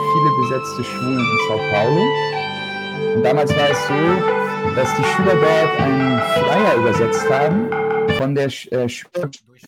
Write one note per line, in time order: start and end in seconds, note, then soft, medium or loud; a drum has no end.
0.00 0.10 D2 medium
0.00 0.10 G3 soft
0.00 3.21 A3 soft
0.00 1.40 D4 soft
0.00 0.44 C6 medium
0.05 0.68 C3 medium
0.26 0.42 G3 soft
0.26 0.43 C4 soft
0.26 0.44 E4 soft
0.43 0.82 G3 soft
0.43 0.83 C4 soft
0.43 0.84 E4 soft
0.43 0.60 E6 medium
0.61 1.25 G2 medium
0.61 1.21 E6 medium
0.83 1.00 G3 soft
0.83 1.01 C4 soft
0.83 1.02 E4 soft
1.01 1.25 G3 medium
1.01 1.40 C4 soft
1.01 3.63 E4 medium
1.19 1.82 D3 medium
1.19 1.41 D6 loud
1.40 1.58 C4 soft
1.40 1.59 D4 soft
1.40 1.59 F#4 medium
1.40 1.58 B5 medium
1.59 1.98 C4 soft
1.59 1.99 D4 soft
1.59 1.99 F#4 medium
1.59 1.75 G5 medium
1.73 2.40 A2 medium
1.73 1.99 A5 medium
1.73 1.78 B5 medium
1.97 2.16 C4 soft
1.97 2.17 D4 soft
1.97 2.17 F#4 medium
1.97 2.16 B5 medium
2.15 2.62 C4 medium
2.15 2.56 D4 soft
2.15 2.42 F#4 medium
2.15 2.33 A5 medium
2.34 2.97 G2 medium
2.34 3.09 G5 medium
2.56 2.73 B3 medium
2.56 2.74 D4 soft
2.56 2.74 G4 soft
2.74 3.11 B3 soft
2.74 3.12 D4 soft
2.74 3.12 G4 medium
2.92 3.54 D2 medium
3.12 3.30 B3 soft
3.12 3.31 D4 soft
3.12 3.31 G4 medium
3.31 3.70 B3 soft
3.31 3.70 D4 soft
3.31 4.90 G4 medium
3.49 4.12 G2 medium
3.49 3.71 D5 medium
3.49 bodhran medium
3.70 3.86 G3 soft
3.70 3.87 B3 soft
3.70 3.88 D4 medium
3.70 3.88 B4 medium
3.70 bodhran medium
3.87 4.26 G3 soft
3.87 4.27 B3 soft
3.87 4.27 D4 medium
3.87 4.06 G4 medium
3.87 4.07 G4 medium
3.87 bodhran medium
4.06 4.62 D2 medium
4.06 4.30 A4 medium
4.06 4.28 A4 medium
4.06 bodhran medium
4.27 4.44 G3 soft
4.27 4.45 B3 soft
4.27 4.46 D4 medium
4.27 4.46 B4 medium
4.27 bodhran medium
4.45 4.69 G3 medium
4.45 5.84 B3 soft
4.45 4.84 D4 medium
4.45 4.63 A4 medium
4.64 5.84 D2 medium
4.64 5.00 A4 medium
4.64 5.05 A4 medium
4.64 bodhran medium
4.84 5.01 F#3 soft
4.84 5.03 A3 soft
4.84 5.03 D4 medium
4.84 bodhran medium
5.02 5.41 F#3 soft
5.02 5.42 A3 soft
5.02 5.43 D4 medium
5.02 5.20 F#4 medium
5.02 5.21 F#4 medium
5.02 bodhran medium
5.21 5.84 A2 medium
5.21 5.60 F#4 medium
5.21 5.80 F#4 medium
5.21 bodhran medium
5.42 5.56 F#3 soft
5.42 5.59 A3 soft
5.42 5.62 D4 soft
5.42 bodhran medium
5.57 5.84 F#3 medium
5.61 7.15 D4 medium
5.61 5.78 F#4 medium
5.78 6.98 C2 medium
5.78 6.01 G4 medium
5.78 5.99 G4 medium
5.78 bodhran medium
5.98 6.14 G3 soft
5.98 6.16 C4 soft
5.98 6.19 E4 soft
5.98 6.17 E5 medium
5.98 6.18 E5 loud
5.98 bodhran medium
6.14 6.54 G3 soft
6.14 6.56 C4 soft
6.14 6.37 E5 medium
6.18 6.56 E4 medium
6.18 6.37 E5 loud
6.18 bodhran medium
6.35 6.98 G2 medium
6.35 6.59 B4 loud
6.35 6.74 B4 loud
6.35 bodhran medium
6.56 6.72 G3 soft
6.56 6.74 C4 soft
6.56 6.74 E4 medium
6.56 6.75 C5 medium
6.56 bodhran medium
6.73 6.98 G3 medium
6.73 8.19 C4 soft
6.73 8.19 E4 medium
6.73 6.92 B4 medium
6.73 6.96 B4 medium
6.93 8.13 D2 medium
6.93 7.20 A4 medium
6.93 7.38 A4 medium
6.93 bodhran medium
7.14 7.31 F#3 soft
7.14 7.32 A3 soft
7.14 7.32 D4 medium
7.14 bodhran medium
7.19 7.36 C5 medium
7.32 7.70 F#3 medium
7.32 7.71 A3 soft
7.32 7.72 D4 soft
7.32 bodhran medium
7.51 8.13 A2 medium
7.51 bodhran medium
7.71 7.89 F#3 soft
7.71 7.90 A3 soft
7.71 7.91 D4 medium
7.71 bodhran medium
7.90 8.13 F#3 soft
7.90 8.19 A3 soft
7.90 8.19 D4 medium
7.90 bodhran medium
8.08 8.19 G2 medium
8.08 8.19 D5 medium
8.08 8.19 D5 loud
8.08 bodhran medium